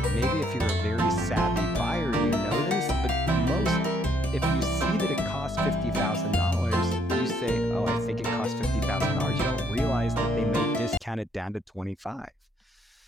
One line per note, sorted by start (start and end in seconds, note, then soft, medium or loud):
0.00 0.24 C2 medium
0.00 0.20 A2 medium
0.00 0.18 C3 medium
0.00 0.38 G3 medium
0.00 0.57 G4 medium
0.00 0.22 A#4 loud
0.22 0.58 G2 medium
0.22 0.31 C4 medium
0.22 0.60 C4 medium
0.22 0.32 E4 medium
0.22 0.41 C5 medium
0.22 0.32 C5 medium
0.22 0.32 G5 medium
0.42 0.61 E4 medium
0.42 0.60 A#4 medium
0.60 0.86 F2 medium
0.60 1.33 F2 loud
0.60 0.69 G3 medium
0.60 1.33 A4 medium
0.69 0.97 A3 medium
0.79 1.33 F4 medium
0.98 1.31 G1 medium
0.98 1.17 F3 medium
0.98 1.36 A3 medium
0.98 1.17 A3 medium
0.98 1.08 C4 medium
0.98 1.18 C4 loud
0.98 1.08 F4 medium
0.98 1.16 F4 loud
0.98 1.08 C5 loud
0.98 1.08 A5 loud
1.18 1.36 C4 medium
1.18 1.36 F4 medium
1.18 1.55 G4 medium
1.36 1.69 A1 medium
1.36 1.73 F3 medium
1.36 1.73 A3 medium
1.36 1.75 A3 medium
1.36 1.46 C4 medium
1.36 1.73 C4 medium
1.36 1.46 F4 medium
1.36 1.73 F4 medium
1.36 1.46 C5 medium
1.36 1.46 A5 loud
1.56 1.75 G4 medium
1.56 1.75 E5 loud
1.75 2.54 A#1 medium
1.75 2.48 A#2 medium
1.75 2.29 D4 medium
1.75 2.29 D5 medium
1.94 2.31 A#3 medium
2.13 2.32 D3 loud
2.13 2.22 A#3 medium
2.13 2.32 A#3 loud
2.13 2.32 D4 loud
2.13 2.22 F4 medium
2.13 2.31 F4 loud
2.13 2.67 G4 medium
2.13 2.23 D5 loud
2.13 2.23 A#5 medium
2.32 2.86 A#3 medium
2.32 2.50 D4 medium
2.32 2.50 F4 medium
2.32 2.52 E5 loud
2.50 2.87 D3 medium
2.50 2.60 A#3 medium
2.50 2.88 A#3 medium
2.50 2.89 D4 medium
2.50 2.88 D4 medium
2.50 2.61 F4 medium
2.50 2.88 F4 medium
2.50 2.61 D5 medium
2.50 2.70 F5 medium
2.50 2.61 A#5 medium
2.71 2.90 G4 medium
2.71 2.89 F#5 loud
2.89 3.68 C2 medium
2.89 3.62 C3 loud
2.89 3.44 E4 medium
2.89 3.08 G5 loud
3.09 3.46 G4 medium
3.09 3.27 F5 loud
3.26 3.63 E3 medium
3.26 3.64 G3 medium
3.26 3.82 G3 medium
3.26 3.37 C4 medium
3.26 3.64 C4 medium
3.26 3.64 E4 loud
3.26 3.37 E4 medium
3.26 3.37 C5 medium
3.26 3.46 E5 medium
3.26 3.38 G5 medium
3.47 4.01 G4 medium
3.47 3.65 D5 loud
3.65 4.02 E3 medium
3.65 4.02 G3 medium
3.65 3.75 C4 medium
3.65 4.04 C4 medium
3.65 4.03 C4 medium
3.65 3.75 E4 medium
3.65 4.03 E4 medium
3.65 3.84 A4 medium
3.65 3.75 C5 medium
3.65 3.77 E5 medium
3.65 3.76 G5 medium
3.84 4.04 E4 medium
3.84 4.03 A#4 medium
4.04 4.83 C2 medium
4.04 4.77 C3 medium
4.04 4.24 C5 medium
4.24 4.42 D5 medium
4.42 4.79 E3 medium
4.42 4.79 G3 medium
4.42 4.51 G3 medium
4.42 4.51 C4 medium
4.42 4.79 C4 loud
4.42 4.52 C4 medium
4.42 4.52 E4 medium
4.42 4.80 E4 medium
4.42 4.52 E4 medium
4.42 4.52 C5 medium
4.42 4.62 E5 loud
4.42 4.52 G5 medium
4.62 4.81 D5 loud
4.80 5.17 E3 medium
4.80 5.17 G3 medium
4.80 4.90 G3 medium
4.80 4.90 C4 medium
4.80 5.18 C4 medium
4.80 4.90 C4 medium
4.80 4.90 E4 medium
4.80 5.18 E4 medium
4.80 4.90 E4 medium
4.80 5.01 C5 medium
4.80 4.90 C5 medium
4.80 4.90 G5 medium
4.99 5.17 D5 loud
5.18 5.98 G1 medium
5.18 5.92 G2 medium
5.18 5.94 E5 loud
5.57 5.93 E3 medium
5.57 5.94 G3 medium
5.57 5.66 G3 medium
5.57 5.66 C4 medium
5.57 5.94 C4 medium
5.57 5.66 C4 medium
5.57 5.67 E4 medium
5.57 5.94 E4 medium
5.57 5.67 E4 medium
5.57 5.67 C5 medium
5.57 5.67 G5 medium
5.95 6.32 E3 medium
5.95 6.32 G3 medium
5.95 6.05 G3 medium
5.95 6.05 C4 medium
5.95 6.32 C4 medium
5.95 6.05 C4 medium
5.95 6.05 E4 medium
5.95 6.32 E4 medium
5.95 6.05 E4 medium
5.95 6.05 C5 medium
5.95 6.14 D5 loud
5.95 6.05 G5 medium
6.14 6.33 E5 loud
6.33 7.12 F2 medium
6.33 7.07 F2 medium
6.33 6.52 F5 loud
6.52 6.71 D5 loud
6.71 6.91 F3 medium
6.71 6.91 A3 medium
6.71 6.81 A3 medium
6.71 6.81 C4 medium
6.71 6.91 C4 loud
6.71 6.81 C4 medium
6.71 6.81 F4 medium
6.71 6.90 F4 loud
6.71 6.81 F4 medium
6.71 6.92 C5 loud
6.71 6.81 C5 medium
6.71 6.82 A5 medium
6.91 7.09 C4 soft
6.91 7.09 F4 medium
6.91 6.96 A4 medium
7.09 7.28 F3 medium
7.09 7.29 A3 medium
7.09 7.19 A3 medium
7.09 7.19 C4 medium
7.09 7.29 C4 medium
7.09 7.19 C4 medium
7.09 7.27 F4 medium
7.09 7.20 F4 medium
7.09 7.19 F4 medium
7.09 7.29 G4 medium
7.09 7.20 C5 medium
7.09 7.20 A5 medium
7.29 7.48 C4 soft
7.29 7.47 F4 medium
7.29 7.47 A4 medium
7.47 8.27 A#1 medium
7.47 8.21 A#2 medium
7.47 8.21 A#4 loud
7.86 8.23 A2 medium
7.86 7.96 A#3 medium
7.86 7.90 D4 medium
7.86 7.96 F4 medium
7.86 7.96 D5 medium
7.86 7.96 A#5 medium
8.24 8.61 A#2 medium
8.24 8.34 A#3 medium
8.24 8.28 D4 medium
8.24 8.34 F4 medium
8.24 8.44 A4 medium
8.24 8.34 D5 medium
8.24 8.34 A#5 medium
8.44 8.63 A#4 medium
8.63 8.89 C2 medium
8.63 9.36 C3 medium
8.63 8.83 C5 loud
8.82 9.00 D5 loud
9.00 9.34 G1 medium
9.00 9.38 D3 medium
9.00 9.10 G3 medium
9.00 9.10 C4 medium
9.00 9.11 E4 medium
9.00 9.11 C5 medium
9.00 9.20 E5 loud
9.00 9.11 G5 loud
9.20 9.40 D5 medium
9.39 9.72 A1 medium
9.39 9.76 C3 medium
9.39 9.49 G3 medium
9.39 9.49 C4 medium
9.39 9.49 E4 medium
9.39 9.59 C5 medium
9.39 9.49 C5 medium
9.39 9.49 G5 loud
9.58 9.76 D5 medium
9.77 10.56 A#1 medium
9.77 10.51 A#2 medium
9.77 10.50 E5 loud
10.16 10.52 D3 medium
10.16 10.25 A#3 medium
10.16 10.53 A#3 medium
10.16 10.25 A#3 medium
10.16 10.53 D4 medium
10.16 10.19 D4 medium
10.16 10.25 F4 medium
10.16 10.53 F4 loud
10.16 10.26 D5 medium
10.16 10.26 A#5 medium
10.54 10.73 D3 medium
10.54 10.63 A#3 medium
10.54 10.73 A#3 medium
10.54 10.63 A#3 medium
10.54 10.73 D4 medium
10.54 10.58 D4 medium
10.54 10.64 F4 medium
10.54 10.73 F4 medium
10.54 10.74 D5 medium
10.54 10.64 D5 medium
10.54 10.64 A#5 medium
10.74 10.93 D4 medium
10.74 10.92 F4 medium
10.74 10.92 E5 medium
10.92 10.97 F1 medium
10.92 10.97 F2 medium
10.92 10.97 F5 loud